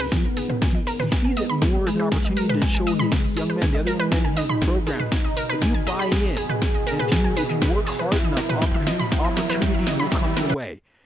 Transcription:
0.12 ambient pad G#3 G#4 B4 D#5, analog synth lead B3, synth arpeggio sound G#4, kick, snare, riser
0.37 synth arpeggio sound G#4, open hi-hat
0.50 synth arpeggio sound B4, mid tom
0.62 synth arpeggio sound G#5, kick, snare
0.75 synth arpeggio sound D#5
0.87 synth arpeggio sound A#4, open hi-hat
1.00 synth arpeggio sound B4, mid tom
1.12 analog synth lead B3, synth arpeggio sound G#5, kick, snare
1.25 synth arpeggio sound G#5
1.37 synth arpeggio sound D#5, open hi-hat
1.49 synth arpeggio sound B5
1.62 synth arpeggio sound G#4, kick, snare
1.87 analog synth lead G#3, synth arpeggio sound G#4, open hi-hat
2.00 synth arpeggio sound B4
2.12 synth arpeggio sound G#5, kick, snare
2.25 synth arpeggio sound D#5
2.37 synth arpeggio sound A#4, open hi-hat
2.49 synth arpeggio sound B4, mid tom
2.62 synth arpeggio sound G#5, kick, snare
2.74 synth arpeggio sound G#5
2.87 synth arpeggio sound D#5, open hi-hat
2.99 synth arpeggio sound B5, mid tom
3.12 synth arpeggio sound G#4, kick, snare
3.37 synth arpeggio sound G#4, open hi-hat
3.50 synth arpeggio sound B4
3.62 synth arpeggio sound G#5, kick, snare
3.74 synth arpeggio sound D#5
3.87 synth arpeggio sound A#4, open hi-hat
3.99 synth arpeggio sound B4
4.12 ambient pad B2 B3 F#4, analog synth lead D#4, synth arpeggio sound G#5, kick, snare
4.24 synth arpeggio sound G#5
4.37 synth arpeggio sound D#5, open hi-hat
4.49 synth arpeggio sound B5, mid tom
4.62 synth arpeggio sound G#4, kick, snare
4.87 synth arpeggio sound G#4, open hi-hat
4.99 synth arpeggio sound B4, mid tom
5.12 analog synth lead D#4, synth arpeggio sound G#5, kick, snare
5.24 synth arpeggio sound D#5
5.37 synth arpeggio sound A#4, open hi-hat
5.49 synth arpeggio sound B4
5.62 synth arpeggio sound G#5, kick, snare
5.74 synth arpeggio sound G#5
5.87 analog synth lead G#4, synth arpeggio sound D#5, open hi-hat
5.99 synth arpeggio sound B5
6.12 synth arpeggio sound G#4, kick, snare
6.37 synth arpeggio sound G#4, open hi-hat
6.49 synth arpeggio sound B4, mid tom
6.62 synth arpeggio sound G#5, kick, snare
6.74 synth arpeggio sound D#5
6.87 synth arpeggio sound A#4, open hi-hat
6.99 synth arpeggio sound B4, mid tom
7.12 synth arpeggio sound G#5, kick, snare
7.24 synth arpeggio sound G#5
7.37 synth arpeggio sound B4, open hi-hat
7.49 synth arpeggio sound D#5
7.62 synth arpeggio sound B4, kick, snare
7.87 synth arpeggio sound G#4, open hi-hat
7.99 synth arpeggio sound B4
8.12 ambient pad E3 G4 E5, analog synth lead E4, synth arpeggio sound G5, kick, snare, closed hi-hat
8.24 synth arpeggio sound D#5
8.37 synth arpeggio sound A#4, snare, open hi-hat
8.49 synth arpeggio sound B4, closed hi-hat, mid tom
8.62 synth arpeggio sound G5, kick, snare, closed hi-hat
8.74 synth arpeggio sound E5
8.87 synth arpeggio sound D#5, snare, open hi-hat
8.99 synth arpeggio sound B5, closed hi-hat, mid tom
9.12 analog synth lead E4, synth arpeggio sound G5, kick, snare, closed hi-hat
9.24 synth arpeggio sound D#5
9.37 synth arpeggio sound A#4, snare, open hi-hat
9.49 synth arpeggio sound B4, closed hi-hat
9.62 synth arpeggio sound G5, kick, snare, closed hi-hat
9.74 synth arpeggio sound E5
9.87 synth arpeggio sound D#5, snare, open hi-hat
9.99 synth arpeggio sound B5, closed hi-hat
10.12 analog synth lead E4, synth arpeggio sound G5, kick, snare, closed hi-hat
10.25 synth arpeggio sound D#5
10.37 synth arpeggio sound A#4, snare, open hi-hat
10.49 synth arpeggio sound B4, closed hi-hat, mid tom

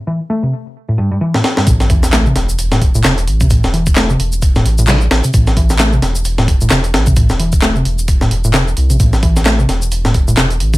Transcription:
0.07 picked electric bass E3
0.30 picked electric bass A3
0.43 picked electric bass C3
0.88 picked electric bass A2
0.98 picked electric bass G2
1.11 picked electric bass G2
1.21 picked electric bass E3
1.34 picked electric bass A2, snare
1.44 snare
1.57 picked electric bass G2, snare
1.67 sub bass A1, picked electric bass A2, kick, closed hi-hat, sub drop, shaker
1.80 snare, shaker
1.90 picked electric bass E3, kick, closed hi-hat
2.03 snare, shaker
2.13 picked electric bass A3, snare, clap, closed hi-hat, shaker
2.26 picked electric bass C3, shaker
2.36 sub bass E1, snare, closed hi-hat
2.49 shaker
2.59 closed hi-hat, shaker
2.72 picked electric bass A2, snare, shaker
2.82 kick, closed hi-hat
2.95 picked electric bass A2, shaker
3.04 sub bass E1, picked electric bass C3, snare, clap, closed hi-hat, shaker
3.18 closed hi-hat, shaker
3.27 sub bass A1, closed hi-hat
3.41 picked electric bass C3, kick, shaker
3.50 picked electric bass A2, kick, closed hi-hat, shaker
3.64 sub bass E1, snare, shaker
3.73 picked electric bass E3, closed hi-hat
3.86 kick, shaker
3.96 picked electric bass A3, snare, clap, closed hi-hat, shaker
4.10 picked electric bass C3, shaker
4.19 sub bass E1, closed hi-hat
4.32 shaker
4.42 kick, closed hi-hat, shaker
4.55 picked electric bass A2, snare, shaker
4.65 sub bass A1, closed hi-hat
4.78 picked electric bass A2, shaker
4.88 picked electric bass C3, snare, clap, closed hi-hat, shaker
5.01 shaker
5.11 sub bass A1, snare, closed hi-hat
5.24 picked electric bass C3, closed hi-hat, shaker
5.33 sub bass A1, picked electric bass A2, kick, closed hi-hat, shaker
5.47 snare, shaker
5.57 picked electric bass E3, kick, closed hi-hat
5.69 snare, shaker
5.79 picked electric bass A3, snare, clap, closed hi-hat, shaker
5.92 picked electric bass C3, shaker
6.02 sub bass E1, snare, closed hi-hat
6.15 shaker
6.25 closed hi-hat, shaker
6.38 picked electric bass A2, snare, shaker
6.48 kick, closed hi-hat
6.61 picked electric bass A2, shaker
6.71 sub bass E1, picked electric bass C3, snare, clap, closed hi-hat, shaker
6.84 closed hi-hat, shaker
6.94 sub bass A1, snare, closed hi-hat
7.06 picked electric bass C3, kick, shaker
7.16 picked electric bass A2, kick, closed hi-hat, shaker
7.29 sub bass E1, snare, shaker
7.40 picked electric bass E3, closed hi-hat
7.52 kick, shaker
7.62 picked electric bass A3, snare, clap, closed hi-hat, shaker
7.76 picked electric bass C3, shaker
7.85 sub bass E1, closed hi-hat
7.99 shaker
8.08 kick, closed hi-hat, shaker
8.21 picked electric bass A2, snare, shaker
8.31 sub bass E1, closed hi-hat
8.44 picked electric bass A2, shaker
8.54 picked electric bass C3, snare, clap, closed hi-hat, shaker
8.68 shaker
8.77 sub bass C2, closed hi-hat
8.90 sub bass A1, picked electric bass C3, closed hi-hat, shaker
9.00 sub bass A1, picked electric bass A2, kick, closed hi-hat, shaker
9.13 snare, shaker
9.23 picked electric bass E3, kick, closed hi-hat
9.36 snare, shaker
9.46 picked electric bass A3, snare, clap, closed hi-hat, shaker
9.59 picked electric bass C3, shaker
9.69 sub bass E1, snare, closed hi-hat
9.82 shaker
9.92 closed hi-hat, shaker
10.05 picked electric bass A2, snare, shaker
10.14 kick, closed hi-hat
10.27 picked electric bass A2, shaker
10.37 sub bass E1, picked electric bass C3, snare, clap, closed hi-hat, shaker
10.50 closed hi-hat, shaker
10.60 sub bass A1, closed hi-hat
10.73 picked electric bass C3, kick, shaker

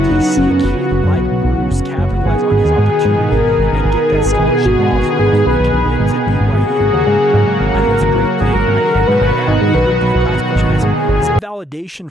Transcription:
Already playing: analog synth pad C#3 F#3 B3 F#4, soft synth lead E4
0.10 analog synth bass F#1, soft synth lead D#4
0.37 analog synth bass F#1, soft synth lead C#4
0.50 analog synth bass F#2
0.63 analog synth bass F#1, soft synth lead F#4
0.90 analog synth bass F#1
1.04 analog synth bass F#2
1.17 analog synth bass B1
1.31 analog synth bass B1
1.44 analog synth bass B1
1.57 analog synth bass B1
1.71 analog synth bass F#1
1.97 analog synth bass F#1
2.11 analog synth bass F#1
2.24 analog synth bass G#1, analog synth pad B2 D#3 B3 G#4, soft synth lead G#4
2.51 analog synth bass G#1
2.65 analog synth bass D#2
2.78 analog synth bass G#2
3.05 analog synth bass G#2
3.18 analog synth bass G#2
3.31 analog synth bass G#1, soft synth lead A#4
3.45 analog synth bass G#1
3.58 analog synth bass G#1
3.72 analog synth bass G#1
3.85 analog synth bass G#1
4.12 analog synth bass G#1, soft synth lead G#4
4.25 analog synth bass G#1
4.38 analog synth bass G#1
4.65 analog synth bass G#1, soft synth lead F#4
4.79 analog synth bass G#2
4.92 analog synth bass G#1
5.19 analog synth bass G#1, soft synth lead G#4
5.32 analog synth bass G#2
5.46 analog synth bass B1, soft synth lead B4
5.59 analog synth bass B1
5.72 analog synth bass B1
5.86 analog synth bass B1
5.99 analog synth bass G#1
6.26 analog synth bass G#1
6.39 analog synth bass G#1
6.53 analog synth bass G#1, analog synth pad C#3 F#3 A#3 F#4, soft synth lead G#4
6.80 analog synth bass G#1
6.93 analog synth bass D#2
7.07 analog synth bass G#2
7.33 analog synth bass G#2
7.47 analog synth bass G#2
7.60 analog synth bass G#1, soft synth lead A#4
7.74 analog synth bass G#1
7.87 analog synth bass G#1
8.00 analog synth bass G#1
8.14 analog synth bass G#1
8.40 analog synth bass G#1, soft synth lead G#4
8.53 analog synth bass G#1, soft synth lead A#4
8.67 analog synth bass G#1, analog synth pad B2 D#3
8.94 analog synth bass G#1
9.07 analog synth bass G#2, soft synth lead B4
9.21 analog synth bass G#1
9.47 analog synth bass G#1, soft synth lead D#4
9.61 analog synth bass G#2
9.74 analog synth bass B1, soft synth lead B4
9.88 analog synth bass B1
10.01 analog synth bass B1
10.15 analog synth bass B1
10.28 analog synth bass G#1
10.55 analog synth bass G#1
10.68 analog synth bass G#1
10.81 analog synth bass G#1, analog synth pad A#2 G#4, soft synth lead G#4
11.08 analog synth bass G#1
11.22 analog synth bass D#2
11.35 analog synth bass G#2

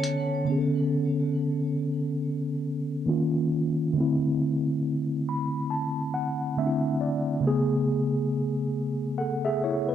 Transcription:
Already playing: tine electric piano D3 B3 C#4 A4, vibraphone C#5 A5
0.04 closed hi-hat
0.45 tine electric piano D3 B3
0.49 tine electric piano C#4 G#4
0.58 tine electric piano A4
3.06 tine electric piano D#3 A#3 C#4 F4
3.93 tine electric piano D3 A3
3.98 tine electric piano C4 E4
5.29 tine electric piano B5
5.70 tine electric piano A5
6.14 tine electric piano F#5
6.57 tine electric piano D3 A3 C4 D4 E5
6.67 tine electric piano E4
7.01 tine electric piano D5
7.40 tine electric piano C#3 A3
7.45 tine electric piano B3 G#4
9.18 tine electric piano A4 F#5
9.45 tine electric piano G#4 E5
9.64 tine electric piano E4 C#5
9.89 tine electric piano B4

